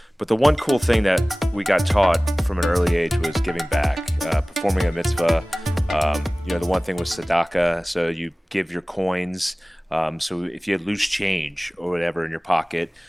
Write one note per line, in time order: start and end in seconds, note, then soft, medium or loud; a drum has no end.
0.45 0.55 D2 medium
0.45 kick loud
0.45 cabasa soft
0.58 claves medium
0.69 0.73 D4 loud
0.69 closed hi-hat medium
0.82 0.91 D2 medium
0.82 cabasa medium
0.93 0.97 A4 medium
0.93 kick loud
0.93 cabasa soft
1.18 1.27 D2 medium
1.18 1.23 F4 medium
1.18 closed hi-hat medium
1.18 mid tom medium
1.31 cabasa medium
1.31 low woodblock medium
1.42 1.47 E4 loud
1.42 kick loud
1.42 cabasa soft
1.66 closed hi-hat medium
1.66 low woodblock medium
1.79 2.05 F2 medium
1.79 1.84 D4 medium
1.79 cabasa medium
1.90 kick loud
1.90 cabasa soft
1.90 claves medium
2.03 2.12 D2 medium
2.03 2.05 D4 loud
2.03 low woodblock medium
2.14 2.71 D2 loud
2.14 closed hi-hat medium
2.27 2.32 D4 medium
2.27 cabasa medium
2.38 kick loud
2.38 cabasa soft
2.63 2.66 D4 loud
2.63 closed hi-hat medium
2.76 2.84 D2 medium
2.76 cabasa medium
2.87 2.91 A4 medium
2.87 kick loud
2.87 cabasa soft
3.11 3.21 D2 medium
3.11 3.17 F4 medium
3.11 closed hi-hat medium
3.11 mid tom medium
3.24 cabasa medium
3.24 claves medium
3.24 low woodblock medium
3.35 3.41 E4 loud
3.35 kick loud
3.35 cabasa soft
3.48 low woodblock medium
3.59 closed hi-hat medium
3.59 low woodblock medium
3.72 3.81 C2 medium
3.72 3.77 D4 medium
3.72 cabasa medium
3.84 kick loud
3.84 cabasa soft
3.97 3.99 D4 loud
4.08 4.18 D2 medium
4.08 closed hi-hat loud
4.21 4.26 D4 medium
4.21 cabasa soft
4.32 4.42 D2 loud
4.32 8.20 A3 medium
4.32 8.20 A4 medium
4.32 kick loud
4.32 cabasa soft
4.56 4.60 D4 loud
4.56 closed hi-hat loud
4.56 claves medium
4.69 4.78 D2 medium
4.69 cabasa medium
4.80 4.84 A4 medium
4.80 kick loud
4.80 cabasa soft
5.04 5.15 D2 loud
5.04 5.10 F4 medium
5.04 closed hi-hat loud
5.04 mid tom medium
5.17 cabasa medium
5.17 low woodblock medium
5.29 5.35 E4 loud
5.29 kick loud
5.29 cabasa soft
5.53 closed hi-hat medium
5.53 low woodblock medium
5.66 5.92 F2 medium
5.66 5.71 D4 medium
5.66 cabasa medium
5.77 kick loud
5.77 cabasa soft
5.90 5.99 D2 loud
5.90 5.92 D4 loud
5.90 claves medium
5.90 low woodblock medium
6.01 6.58 D2 loud
6.01 closed hi-hat loud
6.14 6.19 D4 medium
6.14 cabasa medium
6.26 kick loud
6.26 cabasa soft
6.50 6.54 D4 loud
6.50 closed hi-hat loud
6.63 6.71 D2 medium
6.63 cabasa soft
6.74 6.78 A4 medium
6.74 kick loud
6.74 cabasa soft
6.98 7.08 D2 medium
6.98 7.04 F4 medium
6.98 closed hi-hat loud
6.98 mid tom medium
7.11 cabasa medium
7.11 low woodblock medium
7.22 7.28 E4 loud
7.22 kick loud
7.22 cabasa soft
7.22 claves medium
7.35 low woodblock medium
7.47 closed hi-hat medium
7.47 low woodblock medium
7.60 7.68 C2 loud
7.60 7.65 A3 medium
7.60 kick medium
7.60 cabasa medium
7.60 low woodblock medium
7.71 kick loud
7.71 cabasa soft
7.84 7.87 A4 loud
7.95 8.05 D2 medium
7.95 7.97 E4 medium
7.95 closed hi-hat loud
8.08 8.11 D4 loud
8.08 cabasa soft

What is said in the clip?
but the one cool thing that we got taught from an early age was giving back, uh, performing a mitzvah. Um, you know, the one thing was tzedakah, so you give your coins. Um, so if you had loose change or whatever in your pocket,